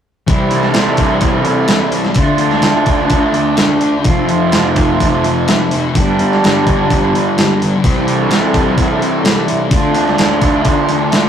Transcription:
0.27 C3 E3 G3 C4 E4 A4 E5, kick, open hi-hat
0.51 C4, open hi-hat
0.55 G3
0.63 snare
0.74 C3 G3 C4, snare, open hi-hat
0.97 C4, kick, open hi-hat
1.02 G3
1.21 C3 G3, kick, open hi-hat
1.26 C4
1.45 G3 C4, open hi-hat
1.68 C3 G3 C4, snare, open hi-hat
1.92 G3 C4, open hi-hat
2.05 snare
2.14 D3 A3 D4 F4, kick, open hi-hat
2.19 D4
2.38 A3 D4, open hi-hat
2.51 snare
2.62 D3 A3 D4, snare, open hi-hat
2.85 A3 D4, kick, open hi-hat
3.09 D3 A3 D4, kick, open hi-hat
3.33 A3 D4, open hi-hat
3.57 D3 A3 D4, snare, open hi-hat
3.81 A3 D4, open hi-hat
4.04 F2 C3 F3 A3 C4 F4 E5, kick, open hi-hat
4.29 C3 F3, open hi-hat
4.52 F2 C3 F3, snare, open hi-hat
4.76 C3 F3, kick, open hi-hat
5.00 F2 C3 F3, kick, open hi-hat
5.24 C3 F3, open hi-hat
5.47 F2 C3 F3, snare, open hi-hat
5.71 C3 F3, open hi-hat
5.95 G2 D3 G3 B3 D4 G4 D5, kick, open hi-hat
6.18 D3 G3, open hi-hat
6.33 snare
6.42 G2 D3 G3, snare, open hi-hat
6.65 D3 G3, kick, open hi-hat
6.89 G2 D3 G3, kick, open hi-hat
7.13 D3 G3, open hi-hat
7.37 G2 D3 G3, snare, open hi-hat
7.60 D3 G3, open hi-hat
7.83 C3 E3 G3 C4 G4 A4 E5, kick, open hi-hat
8.07 G3 C4, open hi-hat
8.29 C3 G3 C4, snare, open hi-hat
8.53 G3 C4, kick, open hi-hat
8.76 C3 G3 C4, kick, open hi-hat
8.99 G3 C4, open hi-hat
9.23 C3 G3 C4, snare, open hi-hat
9.47 G3 C4, open hi-hat
9.70 D3 A3 D4 F4, kick, open hi-hat
9.74 D4 F4
9.94 A3 D4, open hi-hat
10.08 snare
10.18 D3 A3 D4, snare, open hi-hat
10.41 D4, kick, open hi-hat
10.46 A3
10.65 D3 A3 D4, kick, open hi-hat
10.89 D4, open hi-hat
10.93 A3
11.12 D3 A3 D4, snare, open hi-hat

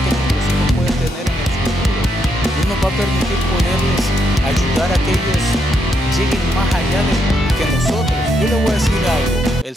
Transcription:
Already playing: C2 C3 G3 C4
0.11 snare, ride
0.29 G1 G2 D3 G3, kick, ride
0.50 ride
0.69 E1 E2 B2, kick, ride
0.88 E1 E2 B2, snare, ride
1.07 ride
1.26 E1 E2 B2 E3, kick, ride
1.46 F1 F2 C3 F3, kick, ride
1.65 snare, ride
1.84 G1 G2 D3 G3, kick, ride
2.02 A1 A2 E3 A3, kick, ride
2.23 A#1 A#2 F3 A#3, kick, ride
2.42 D2 D3 A3 D4, snare, ride
2.62 E1 E2 B2 E3, kick, ride
2.82 C2 C3 G3 C4, kick, ride
3.02 ride
3.20 E1 E2 B2 E3, snare, ride
3.41 ride
3.59 F1 F2 C3 F3, kick, ride
3.79 ride
3.97 G1 G2 D3 G3, snare, ride
4.17 ride
4.36 E1 E2 B2 E3, kick, ride
4.56 F1 F2 C3 F3, kick, ride
4.76 snare, ride
4.95 G1 G2 D3 G3, kick, ride
5.14 A1 A2 E3 A3, kick, ride
5.34 A#1 A#2 F3 A#3, kick, ride
5.53 D2 D3 A3 D4, snare, ride
5.73 E1 E2 B2 E3, kick, ride
5.91 C2 C3 G3 C4, kick, ride
5.95 G3 C4
6.12 ride
6.31 E1 E2 B2 E3, snare, ride
6.52 ride
6.70 F1 F2 C3 F3, kick, ride
6.92 ride
7.10 G1 G2 D3 G3, snare
7.30 A4, floor tom
7.49 E1 E2 B2 E3 B4, kick, open hi-hat
7.60 D5
7.68 E1 E2 B2, open hi-hat
7.85 E2 B2 E5, snare, open hi-hat
7.95 F#5
8.07 D2 D3 A3 D4, kick, open hi-hat
8.26 D2 D3 A3 E5, open hi-hat
8.42 D5
8.46 D2 D3 A3, open hi-hat
8.66 C2 D3 A3, snare, open hi-hat
8.73 B4
8.83 E2 B2 E3 B4, kick
8.87 E1, open hi-hat
9.05 E1 E2 B2 E3, open hi-hat
9.26 E1 E2 B2, open hi-hat
9.44 E1 E2 B2, snare, open hi-hat

